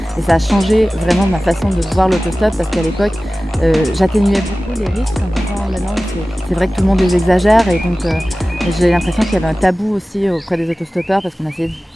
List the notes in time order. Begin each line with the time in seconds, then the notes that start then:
0.00 G#1
0.09 closed hi-hat
0.29 kick, closed hi-hat
0.50 snare
0.61 B1, closed hi-hat, shaker
0.70 closed hi-hat
0.81 A#1
0.90 open hi-hat
1.01 closed hi-hat
1.10 B1, snare, closed hi-hat
1.21 shaker
1.31 G#1
1.51 closed hi-hat
1.62 B1, kick
1.71 closed hi-hat
1.82 G#1, shaker
1.92 G#1, kick, closed hi-hat
2.12 snare
2.23 closed hi-hat
2.32 B1, closed hi-hat
2.52 G#1, open hi-hat
2.63 closed hi-hat
2.73 snare, closed hi-hat
2.84 shaker
2.93 G#1
3.13 closed hi-hat
3.24 G#1
3.33 closed hi-hat
3.54 kick, closed hi-hat
3.74 snare
3.85 B1, closed hi-hat, shaker
3.94 closed hi-hat
4.05 A#1
4.15 open hi-hat
4.26 closed hi-hat
4.35 B1, snare, closed hi-hat
4.46 G#1, shaker
4.66 G#1
4.75 G#1, closed hi-hat
4.86 kick
4.96 closed hi-hat
5.07 shaker
5.16 G#1, kick, closed hi-hat
5.36 snare
5.47 closed hi-hat
5.56 B1, closed hi-hat
5.77 G#1, open hi-hat
5.88 closed hi-hat
5.97 snare, closed hi-hat
6.08 shaker
6.17 G#1
6.38 closed hi-hat
6.48 G#1
6.58 closed hi-hat
6.78 kick, closed hi-hat
6.98 snare
7.09 B1, closed hi-hat, shaker
7.19 closed hi-hat
7.30 A#1
7.39 open hi-hat
7.50 closed hi-hat
7.59 B1, snare, closed hi-hat
7.70 shaker
7.80 G#1
8.00 closed hi-hat
8.11 B1, kick
8.20 closed hi-hat
8.31 G#1, shaker
8.40 G#1, kick, closed hi-hat
8.61 snare
8.71 closed hi-hat
8.81 B1, closed hi-hat
9.01 G#1, open hi-hat
9.12 closed hi-hat
9.21 snare, closed hi-hat
9.32 shaker
9.42 G#1
9.62 closed hi-hat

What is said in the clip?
Et ça a changé vraiment ma façon de voir l'autostop parce qu'à l'époque, euh, j'atténuais beaucoup les risques en disant mais non, c'est vrai que tout le monde les exagère et donc euh, j'ai l'impression qu'il y avait un tabou aussi auprès des autostoppeurs parce qu'on essayait